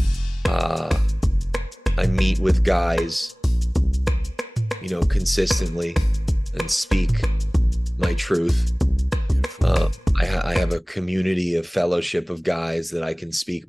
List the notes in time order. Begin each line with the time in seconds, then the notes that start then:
Already playing: F1
0.14 shaker
0.45 finger snap, kick, cross-stick, shaker
0.60 shaker
0.76 shaker
0.91 G#1, finger snap, kick, cross-stick, open hi-hat, shaker
1.09 shaker
1.23 F1, kick, shaker
1.41 shaker
1.54 finger snap, cross-stick, shaker
1.72 shaker
1.86 F1, finger snap, cross-stick, shaker
2.04 mid tom, shaker
2.18 G#1, finger snap, cross-stick, shaker
2.35 shaker
2.49 A#1, kick, shaker
2.67 shaker
2.98 finger snap, cross-stick, shaker
3.13 shaker
3.29 shaker
3.44 A#1, open hi-hat, shaker
3.61 shaker
3.75 C2, kick, shaker
3.93 shaker
4.07 finger snap, kick, cross-stick, shaker
4.25 shaker
4.39 finger snap, cross-stick, shaker
4.56 mid tom, shaker
4.71 finger snap, cross-stick, shaker
4.88 shaker
5.02 F1, kick, shaker
5.20 shaker
5.51 finger snap, kick, cross-stick, shaker
5.66 shaker
5.82 shaker
5.96 G#1, finger snap, kick, cross-stick, open hi-hat, shaker
6.14 shaker
6.28 F1, kick, shaker
6.46 shaker
6.59 finger snap, cross-stick, shaker
6.77 shaker
6.91 F1, finger snap, cross-stick, shaker
7.09 mid tom, shaker
7.23 G#1, finger snap, cross-stick, shaker
7.40 shaker
7.54 A#1, kick, shaker
7.72 shaker
7.86 shaker
8.03 finger snap, kick, cross-stick, shaker
8.18 shaker
8.34 shaker
8.49 A#1, open hi-hat, shaker
8.67 shaker
8.81 C2, kick, shaker
8.99 shaker
9.12 finger snap, kick, cross-stick, shaker
9.30 C2, shaker
9.44 finger snap, cross-stick, shaker
9.61 A#1, mid tom, shaker
9.76 G1, finger snap, cross-stick, open hi-hat, shaker
9.93 shaker
10.07 F1, kick, shaker
10.25 shaker
10.56 finger snap, kick, cross-stick, shaker
10.71 shaker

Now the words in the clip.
Uh I meet with guys, you know, consistently and speak my truth. Beautiful. Uh, I, ha- I have a community of fellowship of guys that I can speak